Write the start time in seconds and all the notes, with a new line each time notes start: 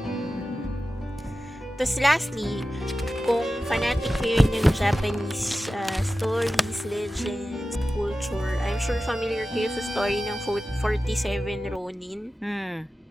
Already playing: G4
0.04 G1 G2 G3 B3 D4
0.41 D4, muted upright bass stroke
0.63 F#1 G3
1.01 D4
1.24 G1 D3
1.61 B4
1.83 B1 G3
2.20 D4
2.42 C2 C3 G3 C4 E4 G4
2.78 G4 A#4
3.01 D2 G3 C5
3.38 E4 C#5
3.61 E2 G2 D5
3.98 G4 C#5
4.20 F2 G3 C5
4.58 E4 G4
4.80 G2 C3 C4
5.17 E4
5.39 A2 G3
5.77 E4
5.98 G2
6.36 G4
6.57 E2 G3
6.94 E4
7.15 D2 G2 B3
7.51 D4 A#4
7.72 C2 G3 B4
8.09 D4 C#5
8.33 B1 D3 D5
8.69 B4 F5
8.91 D2 G3
9.29 D4 G5
9.51 G1 G2 B3
9.87 B4
10.09 A1 G3
10.46 D4
10.67 B1 D3
11.04 B4
11.27 C2 G3
11.65 D4